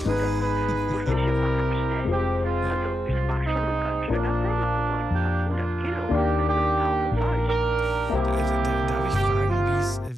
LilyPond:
<<
  \new Staff \with { instrumentName = "Horn section" } { \time 6/8 \key ees \major \tempo 4. = 60 << { ces''8 ces''4 bes'4. | g'8 f'4 f'8 ees'4 | d'4. g'8 f'4 | g'8 g'4 bes'8 bes'4 |
g'4. g'8 f'8 r8 | } \\ { <ees' aes'>8 <ees' aes'>4 <e' g'>4. | c'8 <aes c'>4. <aes c'>4 | <f bes>2 <bes d'>4 | <bes d'>8 <bes d'>4. <d' g'>4 |
<bes e'>4. r4. | } >> }
  \new Staff \with { instrumentName = "Upright piano" } { \time 6/8 \key ees \major <aes ces' ees' ces''>4. <g c' e' bes'>4. | <aes c' f' c''>2. | <bes d' f' des'' d''>2. | <bes d' g' d''>2. |
<bes g' c'' e''>2. | }
  \new Staff \with { instrumentName = "Upright piano" } { \clef bass \time 6/8 \key ees \major aes,4. c4. | r2. | bes,4. r4. | ees4. r4. |
c4. r4. | }
  \new Staff \with { instrumentName = "Fingered electric bass" } { \clef bass \time 6/8 \key ees \major aes,,4. c,4. | f,,4. c,4. | bes,,4. f,4. | ees,4. bes,,4. |
c,4. g,,4. | }
>>